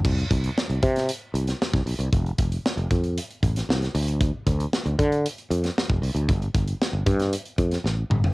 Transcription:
<<
  \new Staff \with { instrumentName = "Fretless electric bass" } { \clef bass \time 4/4 \key f \lydian \tempo 4 = 115 c,8 c,8 r16 c,16 c8. r16 c,8 r16 c,16 b,,16 c,16 | f,,8 f,,8 r16 f,,16 f,8. r16 a,,8 c,8 d,8~ | d,8 d,8 r16 d,16 d8. r16 f,8 r16 f,,16 c,16 d,16 | g,,8 g,,8 r16 g,,16 g,8. r16 f,8 a,,8 g,,8 | }
  \new DrumStaff \with { instrumentName = "Drums" } \drummode { \time 4/4 <cymc bd>16 hh16 <hh bd>16 hh16 sn16 hh16 <hh bd>16 <hh sn>16 hh8 hh16 <hh sn>16 sn16 <hh bd sn>16 hho16 hh16 | <hh bd>16 hh16 <hh bd>16 hh16 sn16 hh16 <hh bd>16 hh16 hh16 hh16 <hh bd>16 <hh sn>16 sn16 <hh sn>16 hho16 hh16 | <hh bd>8 <hh bd>16 hh16 sn16 hh16 <hh bd>16 hh16 hh16 hh16 hh16 <hh sn>16 sn16 bd16 hho16 hh16 | <hh bd>16 hh16 <hh bd>16 hh16 sn8 <hh bd>16 <hh sn>16 hh16 hh16 <hh bd>16 <hh sn>16 sn8 toml16 tomfh16 | }
>>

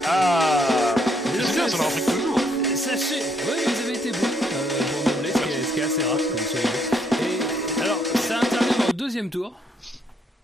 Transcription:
<<
  \new Staff \with { instrumentName = "Ambient pad" } { \time 4/4 \key cis \minor \tempo 4 = 161 << { cis''1~ | cis''1~ | cis''1~ | cis''1~ |
cis''1~ | cis''1 | } \\ { <cis' fis' a'>1~ | <cis' fis' a'>1 | <dis' e' b'>1~ | <dis' e' b'>1~ |
<dis' e' b'>1~ | <dis' e' b'>1 | } >> }
  \new DrumStaff \with { instrumentName = "Drums" } \drummode { \time 4/4 hho8 hho8 hho8 hho16 sn16 hho16 hh16 <hho sn>16 <hho sn>16 hho16 sn16 hho16 sn16 | hho8 hho16 sn16 hho8 <hho sn>16 sn16 hho16 <hho sn>8. hho8 hho8 | hho8 hho8 hho8 hho16 sn16 hho16 hh16 hho8 hho16 sn16 hho16 sn16 | hho8 hho16 sn16 hho8 <hho sn>8 hho16 <hho sn>8 hho16 hho8 hho8 |
hho8 hho8 hho8 hho16 sn16 hho16 hh16 <hho sn>8 <hho sn>16 sn16 hho16 sn16 | hho8 hho16 sn16 hho8 hho16 sn16 hho8 <hho sn>16 <hho sn>16 <hho sn>16 <hho sn>16 <hho sn>8 | }
>>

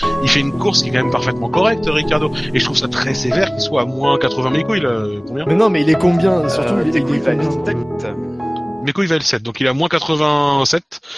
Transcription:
<<
  \new Staff \with { instrumentName = "Upright piano" } { \time 3/4 \key cis \minor \tempo 4 = 123 <cis'' cis'''>2 <b' b''>4 | <a' a''>4 <gis' gis''>4. r8 | r8 e''4. b'4 | cis''2 gis'4 |
e''16 fis''16 e''16 dis''16 cis''4 b'8. gis'16 | a'4 gis'4 gis''4 | }
  \new Staff \with { instrumentName = "Upright piano" } { \clef bass \time 3/4 \key cis \minor <e,, e,>8 b8 b,8 cis8 b,8 b8 | <e,, e,>8 gis8 b,8 cis8 b,8 b8 | cis,8 gis,8 gis8 cis'8 e'8 gis8 | cis,8 gis,8 gis8 cis'8 e'8 gis8 |
e,8 b,8 gis8 b8 e'8 gis8 | e,8 b,8 gis8 b8 e'8 gis8 | }
>>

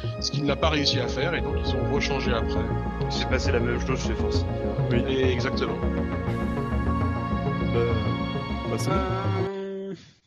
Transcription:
<<
  \new Staff \with { instrumentName = "String machine" } { \time 4/4 \key bes \minor \tempo 4 = 101 << { aes'1~ | aes'1 | des''1~ | des''1 | } \\ { <f bes des'>1~ | <f bes des'>1~ | <f bes des'>1~ | <f bes des'>1 | } >> }
  \new Staff \with { instrumentName = "Synth arpeggio sound" } { \clef bass \time 4/4 \key bes \minor bes,16 des,16 des16 des,16 ees,16 f,16 bes,16 des,16 des16 des,16 ees,16 f,16 bes,16 des,16 des16 des,16 | ees,16 f,16 bes,16 des,16 des16 des,16 ees,16 f,16 bes,16 des,16 des16 des,16 ees,16 f,16 bes,16 des,16 | des16 des,16 ees,16 f,16 bes,16 des,16 des16 des,16 ees,16 f,16 bes,16 des,16 des16 des,16 ees,16 f,16 | bes,16 des,16 des16 des,16 ees,16 f,16 bes,16 des,16 des16 des,16 bes,16 bes,16 des,16 bes,16 aes,16 bes,16 | }
  \new Staff \with { instrumentName = "Synth drone" } { \clef bass \time 4/4 \key bes \minor bes,,1~ | bes,,1~ | bes,,1~ | bes,,1 | }
>>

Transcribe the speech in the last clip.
ce qu'il n'a pas réussi à faire, et donc ils ont rechangé après. Il s'est passé la même chose chez Force India. Oui. Et exactement. Bah, ouais. Bah, c'est. Euh...